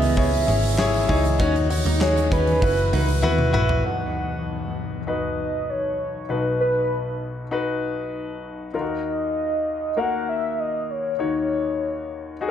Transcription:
0.00 0.44 C#2 medium
0.00 1.42 C#3 medium
0.00 0.30 B3 medium
0.00 0.16 E4 medium
0.00 0.17 G#4 medium
0.00 1.41 A#4 medium
0.00 0.17 C#5 medium
0.00 0.15 D#5 medium
0.00 0.14 E5 loud
0.00 hi-hat pedal medium
0.00 open hi-hat medium
0.16 0.45 E4 medium
0.16 0.46 G#4 medium
0.16 0.46 C#5 medium
0.16 1.12 E5 loud
0.16 kick medium
0.16 hi-hat pedal medium
0.16 open hi-hat medium
0.33 hi-hat pedal medium
0.33 open hi-hat soft
0.47 1.05 G#1 medium
0.47 0.63 C#4 medium
0.47 0.76 E4 medium
0.47 0.76 G#4 medium
0.47 0.76 C#5 medium
0.47 hi-hat pedal medium
0.47 open hi-hat medium
0.63 hi-hat pedal medium
0.63 open hi-hat medium
0.78 1.07 E4 medium
0.78 1.07 G#4 medium
0.78 1.07 C#5 loud
0.78 snare loud
0.78 clap medium
0.78 hi-hat pedal medium
0.78 open hi-hat medium
0.94 hi-hat pedal medium
0.94 open hi-hat soft
1.08 1.38 C#2 medium
1.08 1.24 D#4 medium
1.08 1.37 E4 loud
1.08 1.38 G#4 medium
1.08 1.38 C#5 loud
1.08 1.71 D#5 medium
1.08 kick medium
1.08 hi-hat pedal medium
1.08 open hi-hat medium
1.24 hi-hat pedal medium
1.24 open hi-hat medium
1.39 1.82 D#2 loud
1.39 2.28 D#3 medium
1.39 1.55 C#4 loud
1.39 1.68 D#4 medium
1.39 1.68 F#4 medium
1.39 1.68 C#5 medium
1.39 kick loud
1.39 hi-hat pedal medium
1.39 open hi-hat medium
1.55 hi-hat pedal medium
1.70 1.98 D#4 medium
1.70 1.99 F#4 medium
1.70 1.99 C#5 medium
1.70 hi-hat pedal medium
1.70 open hi-hat medium
1.85 2.28 D#2 loud
1.85 2.00 D#4 medium
1.85 open hi-hat soft
2.01 2.29 D#4 medium
2.01 2.30 F#4 medium
2.01 2.30 G#4 medium
2.01 2.30 C#5 loud
2.01 snare loud
2.01 clap medium
2.01 hi-hat pedal medium
2.01 open hi-hat medium
2.17 hi-hat pedal medium
2.31 2.60 D#2 medium
2.31 2.75 C#4 medium
2.31 2.60 D#4 medium
2.31 2.60 F#4 medium
2.31 3.50 B4 loud
2.31 2.60 C#5 medium
2.31 kick medium
2.31 hi-hat pedal medium
2.31 open hi-hat medium
2.47 open hi-hat medium
2.62 2.91 F#1 loud
2.62 2.90 E4 medium
2.62 2.91 F#4 medium
2.62 2.91 B4 medium
2.62 kick medium
2.62 hi-hat pedal medium
2.62 open hi-hat medium
2.78 hi-hat pedal medium
2.92 3.21 C#2 loud
2.92 3.07 D#4 medium
2.92 3.21 E4 medium
2.92 3.21 F#4 medium
2.92 3.22 B4 medium
2.92 hi-hat pedal medium
2.92 open hi-hat medium
3.09 open hi-hat medium
3.22 3.52 D#2 medium
3.22 3.51 E4 loud
3.22 3.52 F#4 loud
3.22 3.52 B4 loud
3.22 high tom medium
3.39 mid tom medium
3.53 3.82 A#1 medium
3.53 3.82 E4 loud
3.53 3.69 E4 medium
3.53 3.82 F#4 loud
3.53 3.82 B4 loud
3.53 mid tom medium
3.69 floor tom loud
3.84 6.25 B1 soft
3.84 6.25 B2 soft
3.84 4.98 D#4 medium
3.84 4.98 F#4 soft
3.84 4.99 B4 medium
3.84 4.73 F#5 loud
5.07 6.21 D#4 medium
5.07 6.21 F#4 soft
5.07 6.21 B4 medium
5.07 5.71 D#5 medium
5.70 6.32 C#5 medium
6.29 8.70 B1 soft
6.29 8.70 B2 soft
6.29 7.43 D#4 medium
6.29 7.43 F#4 soft
6.29 7.44 B4 medium
6.29 6.60 B4 medium
6.61 7.18 B4 medium
7.51 8.65 D#4 medium
7.51 8.66 F#4 medium
7.51 8.66 B4 medium
8.74 11.15 D#2 soft
8.74 11.15 D#3 soft
8.74 9.88 D#4 soft
8.74 8.81 F4 soft
8.74 9.88 A#4 medium
8.74 10.00 D#5 medium
8.81 9.91 F#4 soft
9.97 11.11 A#3 medium
9.97 11.11 F#4 medium
9.97 11.11 A#4 medium
9.97 10.28 F#5 loud
10.29 10.61 E5 medium
10.59 10.92 D#5 medium
10.90 12.50 C#5 medium
11.19 12.50 D#2 soft
11.19 12.50 D#3 soft
11.19 12.33 D#4 medium
11.19 12.33 F#4 soft
11.19 12.34 C#5 medium
12.41 12.50 D#4 medium
12.41 12.50 F#4 medium
12.41 12.48 G#4 medium

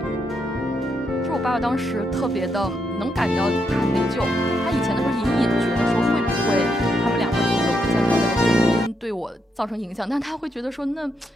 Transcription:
0.03 0.49 D2 medium
0.03 0.56 F3 medium
0.03 0.56 A3 medium
0.03 0.55 D4 medium
0.03 0.38 F4 medium
0.03 0.15 C5 medium
0.03 concert bass drum medium
0.29 1.03 A#4 medium
0.29 snare soft
0.55 1.02 C2 medium
0.55 1.07 C3 medium
0.55 1.07 G3 medium
0.55 1.07 C4 soft
0.55 0.79 E4 medium
0.55 1.08 E4 soft
0.55 concert bass drum medium
0.81 1.06 D4 medium
0.81 snare soft
1.07 1.54 F2 medium
1.07 2.86 C3 medium
1.07 2.90 F3 medium
1.07 1.51 C4 medium
1.07 2.86 C4 medium
1.07 2.60 F4 soft
1.07 2.60 A4 medium
1.07 concert bass drum medium
1.33 snare soft
1.59 2.06 F2 medium
1.59 2.34 C4 medium
1.59 concert bass drum medium
1.86 snare soft
2.11 2.58 F2 soft
2.11 concert bass drum medium
2.11 snare medium
2.38 2.50 C4 soft
2.63 3.10 F2 medium
2.63 3.12 E4 soft
2.63 3.12 C5 medium
2.63 3.12 C6 medium
2.63 concert bass drum medium
2.63 snare soft
3.15 3.59 F2 medium
3.15 5.20 F3 medium
3.15 5.20 A3 medium
3.15 3.90 A4 loud
3.15 3.90 A5 loud
3.15 concert bass drum medium
3.15 snare medium
3.15 crash medium
3.42 3.51 F3 medium
3.42 3.51 A3 medium
3.42 3.51 F4 medium
3.42 snare medium
3.55 snare medium
3.67 4.12 C2 medium
3.67 3.92 D4 medium
3.67 concert bass drum medium
3.67 snare medium
3.81 snare medium
3.93 4.03 F3 medium
3.93 4.03 A3 medium
3.93 4.20 C4 medium
3.93 4.03 F4 medium
3.93 4.05 A4 loud
3.93 4.00 A5 medium
3.93 snare medium
4.19 4.64 F2 medium
4.19 5.20 A3 medium
4.19 4.68 C5 loud
4.19 4.68 C6 medium
4.19 concert bass drum medium
4.19 snare medium
4.46 4.56 F3 medium
4.46 4.56 A3 medium
4.46 4.56 F4 medium
4.71 5.11 C2 medium
4.71 5.20 A4 medium
4.71 5.25 A5 medium
4.71 concert bass drum medium
4.71 snare medium
4.98 5.07 F3 medium
4.98 5.07 A3 medium
4.98 5.07 F4 medium
4.98 snare medium
5.11 snare medium
5.23 5.67 A#1 medium
5.23 7.32 G3 medium
5.23 7.32 A#3 medium
5.23 6.24 A#3 loud
5.23 5.72 G4 loud
5.23 5.77 G5 medium
5.23 concert bass drum loud
5.23 snare medium
5.23 crash soft
5.50 5.59 G3 medium
5.50 5.59 A#3 medium
5.50 5.59 D4 medium
5.50 snare medium
5.63 snare medium
5.75 6.19 A#1 medium
5.75 6.24 F4 loud
5.75 6.30 F5 loud
5.75 concert bass drum loud
5.75 snare medium
5.89 snare medium
6.02 6.11 G3 medium
6.02 6.11 A#3 medium
6.02 6.11 D4 medium
6.02 snare medium
6.27 6.71 A#1 medium
6.27 7.28 D4 loud
6.27 6.76 G4 loud
6.27 6.81 G5 medium
6.27 concert bass drum medium
6.27 snare medium
6.54 6.64 G3 medium
6.54 6.64 A#3 medium
6.54 6.63 D4 medium
6.80 7.23 A#1 medium
6.80 7.28 A#4 loud
6.80 7.31 A#5 loud
6.80 concert bass drum medium
6.80 snare medium
7.06 7.16 G3 medium
7.06 7.15 A#3 medium
7.06 7.16 D4 medium
7.06 snare medium
7.19 snare medium
7.31 7.75 A#1 medium
7.31 8.87 E3 loud
7.31 7.43 C4 medium
7.31 8.87 C4 medium
7.31 8.05 G4 loud
7.31 7.79 G5 loud
7.31 concert bass drum loud
7.31 snare medium
7.31 crash soft
7.57 7.67 G3 medium
7.57 8.83 A#3 loud
7.57 7.68 C4 medium
7.57 7.67 E4 medium
7.57 snare medium
7.71 snare medium
7.83 8.27 A#1 loud
7.83 concert bass drum medium
7.83 snare medium
7.97 snare medium
8.09 8.19 G3 medium
8.09 8.19 C4 medium
8.09 8.19 E4 medium
8.09 8.33 G4 loud
8.09 8.16 G5 loud
8.09 snare medium
8.35 8.79 A#1 loud
8.35 8.84 A#4 loud
8.35 8.84 A#5 loud
8.35 concert bass drum loud
8.35 snare medium
8.62 8.71 G3 medium
8.62 8.71 C4 medium
8.62 8.71 E4 medium

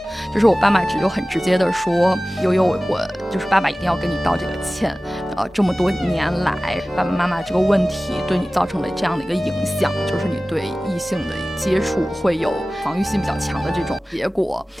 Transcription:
0.06 1.19 D2 medium
0.06 0.53 A#5 medium
0.52 1.00 A5 loud
0.69 1.00 D3 medium
0.69 1.00 F#3 soft
0.69 1.01 A3 medium
0.98 1.29 G5 medium
1.30 1.62 D3 medium
1.30 1.62 F#3 soft
1.30 1.62 A3 medium
1.30 1.59 F#5 medium
1.61 1.89 A5 loud
1.90 3.03 G1 medium
1.90 2.38 G5 loud
2.37 2.83 D#5 medium
2.54 2.85 D3 medium
2.54 2.85 G3 medium
2.54 2.85 A#3 medium
2.81 3.06 D5 medium
3.06 3.13 D5 medium
3.12 3.42 C5 medium
3.16 3.47 D3 medium
3.16 3.47 G3 soft
3.16 3.47 A3 medium
3.43 3.72 D5 medium
3.73 5.25 D5 medium
3.77 4.88 D2 loud
4.38 4.70 D3 medium
4.38 4.70 F#3 medium
4.38 4.70 A3 medium
5.01 5.32 D3 medium
5.01 5.32 F#3 medium
5.01 5.32 A3 medium
5.61 6.74 D2 medium
5.61 6.09 F#5 medium
6.08 6.53 D#5 medium
6.24 6.55 D3 medium
6.24 6.55 F#3 soft
6.24 6.55 A3 medium
6.54 6.83 D5 medium
6.86 7.17 D3 medium
6.86 7.17 F#3 medium
6.86 7.17 A3 medium
6.86 7.08 C5 medium
7.10 7.17 D#5 soft
7.16 7.40 D5 medium
7.40 7.48 F#5 medium
7.46 8.59 D2 medium
7.46 7.85 D#5 medium
7.85 7.94 D#5 soft
7.92 8.41 D5 medium
8.08 8.40 D3 medium
8.08 8.39 F#3 medium
8.08 8.40 C4 medium
8.39 8.71 C5 medium
8.69 9.02 D3 medium
8.69 9.02 F#3 medium
8.69 9.01 A#4 medium
9.02 9.31 A4 medium
9.32 10.43 G1 loud
9.32 9.80 D#5 medium
9.78 10.24 D5 medium
9.94 10.24 D3 medium
9.94 10.25 G3 medium
9.94 10.25 A#3 medium
10.22 10.54 C5 medium
10.55 10.86 D3 medium
10.55 10.86 G3 medium
10.55 10.86 C4 medium
10.55 10.86 A#4 medium
10.85 11.16 C5 medium
11.15 12.26 D#2 medium
11.15 11.63 D5 loud
11.62 12.07 C5 medium
11.77 12.08 D#3 medium
11.77 12.08 G3 medium
11.77 12.08 A#3 medium
12.07 12.36 A#4 medium
12.38 12.69 D#3 medium
12.38 12.70 G3 medium
12.38 12.70 A3 medium
12.38 12.67 A4 medium
12.70 12.98 G4 medium
12.99 13.99 D2 loud
12.99 13.08 G5 medium
13.06 13.16 A5 medium
13.15 13.25 G5 medium
13.24 13.33 A5 medium
13.32 13.43 G5 medium
13.42 13.49 A5 medium
13.48 13.57 G5 medium
13.56 13.63 A5 medium
13.62 13.92 F#3 soft
13.62 13.92 A3 soft
13.62 13.92 D4 medium
13.62 13.70 G5 medium
13.69 13.81 A5 medium
13.80 13.99 G5 medium

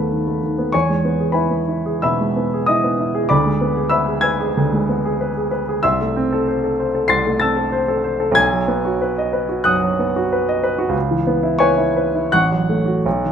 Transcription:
0.00 0.76 D#2 soft
0.00 0.12 D#3 soft
0.00 0.27 A3 soft
0.00 0.58 B3 soft
0.00 0.77 A4 soft
0.00 0.77 B4 soft
0.00 0.77 F#5 soft
0.00 0.77 A5 medium
0.00 0.77 B5 medium
0.12 0.37 D#3 soft
0.27 0.52 A3 soft
0.43 0.68 D#3 soft
0.58 0.74 B3 soft
0.72 2.01 E2 soft
0.72 1.32 C#5 medium
0.72 1.32 G#5 medium
0.72 1.35 C#6 medium
0.89 1.14 G#3 soft
1.05 1.30 B3 soft
1.20 1.45 G#4 soft
1.32 1.62 E4 soft
1.32 1.99 B4 soft
1.32 2.00 G#5 soft
1.32 2.02 B5 medium
1.50 1.79 B3 soft
1.68 1.97 E4 soft
1.86 2.14 G#4 soft
2.02 2.31 B2 soft
2.02 2.64 E5 medium
2.02 2.64 B5 medium
2.02 2.68 E6 medium
2.20 2.46 G#3 soft
2.36 2.62 B3 soft
2.54 2.79 G#4 soft
2.66 2.94 E4 soft
2.66 3.27 D#5 medium
2.66 3.31 D#6 medium
2.84 3.09 B3 soft
2.99 3.25 E4 soft
3.15 3.31 G#4 medium
3.29 4.53 D2 medium
3.29 3.89 D5 medium
3.29 3.89 B5 medium
3.29 3.92 D6 medium
3.46 3.72 G#3 soft
3.61 3.87 B3 soft
3.77 4.02 G#4 soft
3.89 4.18 B4 soft
3.89 4.21 E5 medium
3.89 4.21 B5 medium
3.89 4.21 E6 medium
4.08 4.34 G#4 soft
4.21 4.50 B4 medium
4.21 5.47 G#5 medium
4.21 5.47 E6 medium
4.21 5.50 G#6 medium
4.40 4.67 G#4 soft
4.57 5.79 D2 medium
4.73 4.99 G#3 soft
4.89 5.14 B3 soft
5.05 5.30 G#4 medium
5.21 5.46 B4 medium
5.37 5.62 G#4 soft
5.51 5.77 B4 medium
5.69 5.84 G#4 medium
5.83 7.05 C2 medium
5.83 7.05 E5 medium
5.83 7.05 C6 medium
5.83 7.08 E6 medium
6.01 6.25 A3 soft
6.16 6.41 C4 medium
6.32 6.57 A4 medium
6.48 6.72 C5 medium
6.64 6.88 A4 soft
6.80 7.04 C5 soft
6.95 7.19 A4 medium
7.08 8.33 C2 medium
7.08 7.38 C6 medium
7.08 7.38 A6 medium
7.08 7.40 C7 medium
7.27 7.51 A3 soft
7.40 7.66 C4 soft
7.40 8.33 A5 medium
7.40 8.33 E6 medium
7.40 8.36 A6 medium
7.57 7.82 A4 medium
7.72 7.98 C5 medium
7.88 8.14 A4 medium
8.04 8.30 C5 medium
8.20 8.37 A4 medium
8.31 9.61 B1 medium
8.31 9.67 G#6 loud
8.36 9.63 G#5 medium
8.53 8.80 F#3 soft
8.68 8.95 B3 medium
8.85 9.12 F#4 medium
9.02 9.28 B4 medium
9.18 9.44 D#5 medium
9.33 9.60 B4 medium
9.49 9.76 F#4 medium
9.64 9.93 F#2 medium
9.64 10.90 F#5 medium
9.64 10.90 D#6 medium
9.64 10.93 F#6 medium
9.84 10.10 F#3 soft
9.99 10.25 B3 soft
10.16 10.42 F#4 medium
10.33 10.58 B4 medium
10.49 10.73 D#5 medium
10.63 10.89 B4 medium
10.79 10.95 F#4 medium
10.89 12.26 C#2 medium
11.11 11.37 E3 soft
11.27 11.53 B3 medium
11.43 11.70 E4 medium
11.59 11.88 B4 medium
11.59 12.29 C#5 medium
11.59 12.29 G#5 medium
11.59 12.32 C#6 medium
11.78 12.07 E4 medium
11.96 12.26 B4 medium
12.15 12.33 E4 medium
12.32 13.03 A1 medium
12.32 13.32 F#5 medium
12.32 13.32 C#6 medium
12.32 13.32 F#6 medium
12.52 12.80 F#3 soft
12.69 12.98 A3 soft
12.86 13.05 F#4 soft
13.06 13.32 B1 medium
13.24 13.32 D#3 soft

